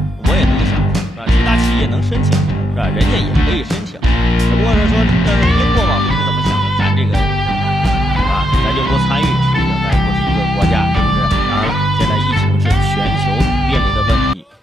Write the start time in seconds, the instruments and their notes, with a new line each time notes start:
0.25 fretless electric bass G1, distorted electric guitar G2 D3, kick, closed hi-hat
0.42 fretless electric bass F1, distorted electric guitar F2 C3, kick
0.59 fretless electric bass G1, distorted electric guitar G2 D3
0.76 fretless electric bass G1, distorted electric guitar G2 D3
0.93 muted overdriven electric guitar stroke, muted fretless electric bass stroke, muted distorted electric guitar stroke, snare, closed hi-hat
1.28 fretless electric bass A#1, distorted electric guitar A#2 F3 A#3, kick, snare
1.63 closed hi-hat
1.80 fretless electric bass G1, distorted electric guitar G2 D3
2.14 fretless electric bass G1, distorted electric guitar G2 D3
2.32 snare, closed hi-hat
2.49 fretless electric bass G1, distorted electric guitar G2 D3
2.83 fretless electric bass G1, distorted electric guitar G2 D3
3.00 fretless electric bass G1, distorted electric guitar G2 D3, kick, closed hi-hat
3.18 fretless electric bass G1, distorted electric guitar G2 D3
3.35 fretless electric bass D2, distorted electric guitar D3 A3, kick
3.52 muted fretless electric bass stroke, muted overdriven electric guitar stroke, muted distorted electric guitar stroke
3.70 muted fretless electric bass stroke, muted overdriven electric guitar stroke, muted distorted electric guitar stroke, snare, closed hi-hat
4.04 fretless electric bass A#1, distorted electric guitar A#2 F3 A#3, kick, snare
4.39 closed hi-hat
4.72 fretless electric bass D2, distorted electric guitar D3 A3, kick
4.89 fretless electric bass A#1, distorted electric guitar A#2 F3
5.07 fretless electric bass F1, distorted electric guitar F2 C3, high tom
5.25 fretless electric bass A#1, distorted electric guitar A#2 F3 A#3, snare
5.42 lead electric guitar D5, mid tom
5.60 floor tom
5.76 fretless electric bass G1, distorted electric guitar G2 D3 G3, kick, closed hi-hat
6.10 fretless electric bass G1, distorted electric guitar G2 D3, lead electric guitar B4
6.44 fretless electric bass G1, distorted electric guitar G2 D3, snare, closed hi-hat
6.79 fretless electric bass G2, distorted electric guitar G2 D3, lead electric guitar A4
7.12 fretless electric bass G1, distorted electric guitar G2 D3, lead electric guitar G4, kick, closed hi-hat
7.49 fretless electric bass G1, distorted electric guitar G2 D3
7.83 fretless electric bass B1, distorted electric guitar G2 D3, kick, snare, closed hi-hat
8.16 distorted electric guitar G2 D3, lead electric guitar C5, kick
8.52 fretless electric bass C2, distorted electric guitar C3 G3 C4, overdriven electric guitar E3, kick, closed hi-hat
8.87 fretless electric bass C2, distorted electric guitar C3 G3, overdriven electric guitar E3, lead electric guitar B4
9.22 fretless electric bass C2, distorted electric guitar C3 G3, overdriven electric guitar E3, snare, closed hi-hat
9.41 snare
9.54 distorted electric guitar C3 G3, overdriven electric guitar E3, lead electric guitar A4
9.59 fretless electric bass C2
9.90 fretless electric bass C2, distorted electric guitar C3 G3, overdriven electric guitar E3, lead electric guitar G4, kick, closed hi-hat
10.27 fretless electric bass C2, distorted electric guitar C3 G3, overdriven electric guitar E3
10.61 fretless electric bass E2, distorted electric guitar C3 G3, overdriven electric guitar E3, kick, snare, closed hi-hat
10.95 fretless electric bass F1, distorted electric guitar C3 G3, overdriven electric guitar E3, lead electric guitar D5, kick
11.30 fretless electric bass G1, distorted electric guitar G2 D3 G3, kick, closed hi-hat
11.63 fretless electric bass G1, distorted electric guitar G2 D3, lead electric guitar B4
12.00 fretless electric bass G1, distorted electric guitar G2 D3, snare, closed hi-hat
12.19 snare
12.32 distorted electric guitar G2 D3, fretless electric bass G2, lead electric guitar A4
12.66 lead electric guitar G4
12.70 fretless electric bass G1, distorted electric guitar G2 D3, kick, closed hi-hat
13.05 fretless electric bass G1, distorted electric guitar G2 D3
13.39 fretless electric bass B1, distorted electric guitar G2 D3, kick, snare, closed hi-hat
13.73 distorted electric guitar G2 D3, lead electric guitar D5, kick
14.08 fretless electric bass C2, distorted electric guitar C3 G3 C4, kick, closed hi-hat